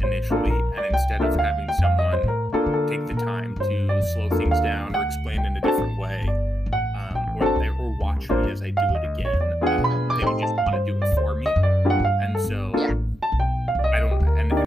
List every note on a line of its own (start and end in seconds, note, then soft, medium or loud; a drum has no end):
0.00 0.44 A1 medium
0.00 0.31 C5 medium
0.30 0.44 A#3 medium
0.30 0.44 D4 medium
0.30 0.44 F4 medium
0.30 0.35 A4 medium
0.37 0.48 A4 medium
0.45 0.74 A#1 medium
0.50 0.77 A#4 medium
0.76 0.91 D5 medium
0.76 muted upright bass stroke soft
0.90 1.33 C2 medium
0.90 1.21 G5 loud
1.19 1.33 A#3 medium
1.19 1.33 D4 medium
1.19 1.33 F4 medium
1.19 1.33 A4 medium
1.19 1.35 E5 medium
1.34 1.77 D2 medium
1.39 1.66 F5 medium
1.68 1.81 G5 loud
1.78 2.22 F2 medium
1.84 1.96 F5 medium
1.99 2.11 D#5 medium
2.13 2.25 C5 medium
2.23 2.51 A2 medium
2.28 2.45 A#4 medium
2.53 3.09 A#3 medium
2.53 3.09 D4 medium
2.53 3.10 F4 medium
2.53 2.72 A4 medium
2.53 muted upright bass stroke soft
2.66 3.10 D3 medium
2.74 3.12 A4 medium
3.11 3.55 A#2 medium
3.17 3.56 A#4 medium
3.56 4.00 G2 medium
3.56 3.88 C5 medium
3.89 4.43 D5 medium
4.00 4.44 F2 medium
4.31 4.87 A#3 medium
4.31 4.87 D4 medium
4.31 4.87 F4 medium
4.31 4.87 A4 medium
4.45 4.89 D#2 medium
4.51 4.90 F5 medium
4.90 5.33 D2 medium
4.94 5.34 F#5 medium
5.34 5.62 C2 medium
5.38 5.65 G5 medium
5.63 5.77 C4 medium
5.63 5.77 D4 medium
5.63 5.77 F#4 medium
5.63 5.77 A4 loud
5.63 muted upright bass stroke soft
5.68 6.21 A5 medium
5.78 6.21 A1 medium
6.22 6.66 G1 medium
6.28 6.67 D5 medium
6.66 7.10 A1 medium
6.73 7.12 F#5 medium
7.11 7.27 A#1 medium
7.15 7.43 G5 medium
7.27 7.40 A1 medium
7.41 7.55 F#1 medium
7.41 7.54 C4 medium
7.41 7.54 D4 medium
7.41 7.54 F#4 medium
7.41 7.55 A4 medium
7.46 7.99 A5 medium
7.56 7.99 C2 medium
8.01 8.16 D2 medium
8.16 8.29 C2 medium
8.29 8.43 A1 medium
8.29 8.43 A#3 medium
8.29 8.43 D4 medium
8.29 8.43 F4 medium
8.29 8.44 C5 medium
8.43 8.87 G2 medium
8.77 8.90 F5 medium
8.89 9.04 D#2 medium
8.95 9.21 D#5 medium
9.04 9.18 D2 medium
9.19 9.33 A#1 medium
9.25 9.36 C#5 medium
9.33 9.77 E2 medium
9.41 9.66 D5 medium
9.61 10.18 B3 medium
9.61 10.18 D4 medium
9.61 10.19 F4 medium
9.61 10.19 G#4 medium
9.67 9.79 F#5 loud
9.78 10.21 B2 medium
9.84 10.10 B5 medium
10.10 10.23 D6 loud
10.22 10.65 A2 medium
10.22 10.49 C4 medium
10.22 10.49 D#4 medium
10.22 10.49 G4 medium
10.22 10.50 A4 medium
10.27 10.39 C6 loud
10.42 10.54 A5 medium
10.58 10.69 F5 medium
10.66 11.09 G2 loud
10.73 10.99 C5 medium
11.02 11.13 D5 medium
11.12 11.54 D2 medium
11.17 11.43 C5 medium
11.46 11.57 D#5 loud
11.56 11.99 F#2 medium
11.63 11.88 D5 medium
11.85 11.98 G2 medium
11.85 11.98 A#3 medium
11.85 11.98 D4 medium
11.85 11.98 F4 medium
11.85 11.98 G4 medium
11.90 12.02 F#5 loud
12.00 12.43 G2 medium
12.05 12.31 F5 medium
12.35 12.42 A4 medium
12.44 12.72 G1 medium
12.73 12.87 A#3 medium
12.73 12.87 D4 medium
12.73 12.87 F4 medium
12.73 12.87 A4 medium
12.73 muted upright bass stroke soft
12.89 13.16 A1 medium
13.18 muted upright bass stroke soft
13.22 13.34 A5 medium
13.32 13.74 B1 medium
13.40 13.65 G5 medium
13.68 13.79 F5 medium
13.75 14.19 C2 medium
13.75 13.81 D5 medium
13.84 14.10 D#5 medium
14.11 14.23 G4 medium
14.20 14.64 D2 medium
14.27 14.53 A#4 medium
14.50 14.64 A#3 medium
14.50 14.64 D4 medium
14.50 14.64 D#4 medium
14.50 14.64 G4 medium
14.57 14.65 D5 medium